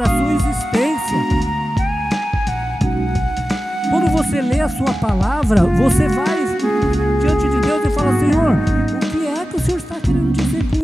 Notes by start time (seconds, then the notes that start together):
0.04 A#1 G#3 B3 D4 F#4 F5, kick, closed hi-hat
0.39 F#5, kick, closed hi-hat
0.61 closed hi-hat
0.74 A#5, snare, closed hi-hat
1.07 G#3 B3 D4 F#4, closed hi-hat
1.30 D2, kick, closed hi-hat
1.42 A#5, closed hi-hat
1.77 G#5, kick, closed hi-hat
2.11 snare, closed hi-hat
2.33 kick
2.47 A#1 F#5, closed hi-hat
2.80 B1 G#3 C#4 D#4 F#4 F#5, kick, closed hi-hat
3.15 kick, closed hi-hat
3.37 B1, closed hi-hat
3.50 snare, closed hi-hat
3.82 F3 G#3 C#4 D#4, closed hi-hat
4.07 B1, kick
4.17 closed hi-hat
4.40 snare
4.52 D#2 F5, kick, closed hi-hat
4.75 F#5
4.87 G#5, snare, closed hi-hat
5.09 kick
5.21 kick, closed hi-hat
5.43 kick
5.56 F#1 G#3 A#3 C#4 F4, kick, closed hi-hat
5.91 F#4, kick, closed hi-hat
6.12 closed hi-hat
6.26 snare, closed hi-hat
6.59 G#3 A3 C#4 F4 G#4, closed hi-hat
6.67 A#3
6.82 C#2, kick, closed hi-hat
6.93 G#4, closed hi-hat
7.28 kick, closed hi-hat
7.63 snare, closed hi-hat
7.85 kick
7.96 G#1 F#3 A#3 B3 D#4 F#4, closed hi-hat
8.30 G#1 D4, kick, closed hi-hat
8.35 D#4
8.66 G#1 F#3 A#3 B3 C#4, kick, closed hi-hat
8.88 closed hi-hat
9.01 snare, closed hi-hat
9.36 closed hi-hat
9.57 B1, closed hi-hat
9.69 closed hi-hat
9.92 snare
10.04 C#2 F#3 A#3 B3 C#4, kick, closed hi-hat
10.38 snare, closed hi-hat
10.61 kick
10.73 kick, closed hi-hat